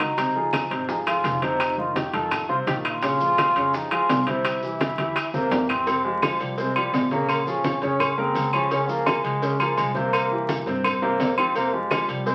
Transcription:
Already playing: upright bass C#2, grand piano D#3 D#4 F#4
0.00 trombone D#4, low bongo, high timbale, claves, maracas
0.17 grand piano C3 C4 C5, high bongo, high conga, high timbale, maracas
0.35 grand piano F3 F4 G#4, high conga
0.53 high bongo, high conga, high timbale, claves, maracas
0.70 upright bass G#1, grand piano C3 C4 C5, high conga, high timbale, maracas
0.88 grand piano F3 F4 G#4, trombone D#4, high bongo, high conga, maracas
1.06 grand piano F3 F4 G#4, trombone F4, high conga, high timbale, claves, maracas
1.24 upright bass F1, high bongo, low bongo, high conga, high timbale, maracas
1.42 grand piano C3 C4 C5, trombone D#4, high conga, high timbale, maracas
1.60 high bongo, high conga, high timbale, claves, maracas
1.77 grand piano D#3 D#4 F4, trombone F4, high bongo, high conga
1.96 trombone G4, high bongo, high conga, high timbale, maracas
2.13 upright bass F2, grand piano D#3 D#4 F4, trombone A4, high bongo, high conga, high timbale, maracas
2.31 high bongo, high conga, low conga, high timbale, claves, maracas
2.49 upright bass C2, grand piano C3 C4 C5, trombone F4, high conga
2.67 upright bass A#1, grand piano D#3 D#4 F4, trombone G4, high bongo, low bongo, high conga, high timbale, maracas
2.85 trombone F4, high bongo, high conga, high timbale, claves, maracas
3.02 grand piano C#3 C#4 C#5, high bongo, high conga, high timbale, maracas
3.20 grand piano F3 F4 G#4, high conga, maracas
3.38 high bongo, high conga, high timbale, claves, maracas
3.56 upright bass F2, grand piano C#3 C#4 C#5, high conga, high timbale, maracas
3.74 grand piano F3 F4 G#4, trombone D#4, high bongo, high conga, maracas
3.91 grand piano F3 F4 G#4, trombone F4, high conga, high timbale, claves
4.09 upright bass C2, high bongo, low bongo, high conga, high timbale, low timbale, maracas
4.27 grand piano C3 C4 C5, trombone E4, high conga, high timbale, maracas
4.45 high bongo, high conga, high timbale, claves, maracas
4.62 grand piano E3 E4 G4, high bongo, high conga, maracas
4.80 high bongo, high conga, high timbale, maracas
4.98 upright bass E2, grand piano E3 E4 G4, high bongo, high conga, high timbale, maracas
5.16 high bongo, high timbale, claves, maracas
5.33 upright bass E2, grand piano C3 C4 C5, trombone A#3, high conga, maracas
5.51 upright bass F2, grand piano E3 E4 G4, high bongo, low bongo, high timbale, low timbale, maracas
5.69 trombone C4, high bongo, low conga, high timbale, claves, maracas
5.87 grand piano C3 C4 C5, cowbell, high conga, low agogo, maracas
6.04 grand piano F3 F4 G4, trombone G#3, high conga
6.22 grand piano F3 F4 G4, cowbell, high conga, low agogo, claves, maracas
6.40 upright bass C2, trombone G3, cowbell, low agogo, maracas
6.58 grand piano C3 C4 C5, trombone G#3, cowbell, maracas
6.76 grand piano F3 F4 G4, trombone G3, cowbell, high conga, low agogo, claves
6.93 upright bass A#1, trombone G#3, cowbell, high conga, low timbale, low agogo, maracas
7.11 grand piano C#3 C#4 C#5, trombone A#3, cowbell, high conga, maracas
7.29 cowbell, high conga, low agogo, claves, maracas
7.47 grand piano F3 F4 G#4, trombone C#4, high conga, maracas
7.64 cowbell, high conga, low agogo, maracas
7.82 upright bass F2, grand piano C#3 C#4 C#5, trombone C#4, cowbell, high conga, maracas
8.00 cowbell, high conga, low conga, low agogo, claves, maracas
8.18 grand piano C#3 A#3 A#4, trombone C4, high conga
8.35 upright bass C#2, cowbell, high conga, low agogo, maracas
8.53 grand piano F3 F4 G#4, trombone C#4, high conga, low agogo, claves, maracas
8.71 grand piano C#3 C#4 C#5, cowbell, low agogo, maracas
8.88 grand piano F3 F4 G#4, trombone A#3, high conga, maracas
9.06 grand piano F3 F4 G#4, cowbell, high conga, low agogo, claves, maracas
9.23 upright bass C#2, trombone G#3, cowbell, high conga, low agogo, maracas
9.42 grand piano C#3 C#4 C#5, cowbell, high conga, maracas
9.59 grand piano F3 F4 G#4, trombone A#3, cowbell, high conga, low agogo, claves, maracas
9.77 upright bass C2, trombone G#3, cowbell, high conga, low agogo, maracas
9.94 grand piano C3 C4 C5, trombone A#3, cowbell, high conga, maracas
10.13 cowbell, low agogo, claves, maracas
10.31 grand piano E3 E4 G4, high conga
10.49 cowbell, high conga, low agogo, maracas
10.66 upright bass G2, grand piano C3 C4 C5, cowbell, high conga, maracas
10.84 cowbell, high conga, low conga, low agogo, claves, maracas
11.02 grand piano C3 C4 C5, trombone A#3, high bongo, high conga
11.19 upright bass F2, cowbell, high conga, low timbale, low agogo, maracas
11.37 grand piano F3 F4 G4, trombone C4, low bongo, high conga, low agogo, claves, maracas
11.55 grand piano C3 C4 C5, trombone A#3, cowbell, high conga, low agogo, maracas
11.73 grand piano F3 F4 G4, trombone G#3, high conga
11.91 grand piano F3 F4 G4, cowbell, high conga, low agogo, claves, maracas
12.08 upright bass C2, trombone G3, cowbell, high conga, low agogo, maracas
12.26 grand piano C3 C4 C5, trombone G#3, cowbell, high conga, maracas

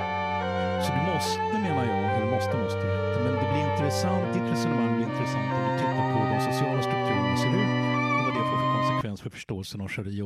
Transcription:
0.00 cello F#2, violin A4 F#5, viola D5
0.40 violin A#4, viola C5
0.82 violin A4, viola D5
1.24 viola A4, violin A5
1.65 cello G2, violin G4 G5, viola A#4
2.08 viola C5
2.51 violin A#4 D5, viola A#4
2.95 viola A4
3.37 violin A4, viola A#4
3.80 violin G4, viola C5
4.23 cello A#2, violin F4, viola A#4
5.07 cello C3, violin D#4 A#5, viola D5
5.50 violin F4, viola C5
5.91 violin G4, viola D#5
6.32 violin A5
6.73 cello B2, violin G4 B5, viola D5
7.13 violin D4
7.54 violin D4, viola D5
7.94 violin D6
8.34 cello C3, violin D#4 C6, viola D#5

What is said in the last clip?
Så du måste, menar jag, eller måste måste du inte, men det blir intressant, ditt resonemang blir intressant om du tittar på hur de sociala strukturerna ser ut och vad det får för konsekvens för förståelsen av sharia.